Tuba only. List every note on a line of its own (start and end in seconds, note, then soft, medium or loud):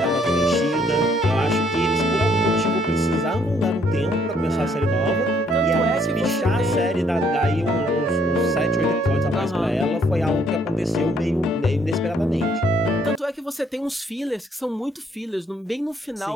0.25 0.55 F2 loud
0.74 1.04 A#1 medium
1.23 1.53 A1 medium
1.72 2.23 E2 medium
2.21 2.60 A1 medium
2.86 3.16 E2 medium
3.36 3.65 A1 medium
3.84 4.13 A1 medium
4.35 4.63 E2 medium
4.83 5.22 A1 medium
5.48 5.98 E2 medium
5.97 6.26 A1 medium
6.45 6.74 A#1 medium
6.94 7.23 F2 loud
7.42 7.81 A#1 medium
8.07 8.57 F2 medium
8.56 8.85 A#1 medium
9.05 9.35 D2 medium
9.54 9.84 A1 loud
10.03 10.42 D2 medium
10.69 11.18 A1 loud
11.17 11.46 E2 medium
11.65 11.94 A1 medium
12.15 12.43 E2 loud
12.62 13.01 A1 medium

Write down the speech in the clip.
dar mais uma enchida. Eu acho que eles, por algum motivo, precisavam dar um tempo pra começar É. a série nova. Tanto e aí, é que você espichar tem- a série, dar, daí uns, uns 7, 8 episódios a mais Aham. pra ela, foi algo que aconteceu meio inesperadamente. Tanto é que você tem uns fillers que são muito fillers, no- bem no final,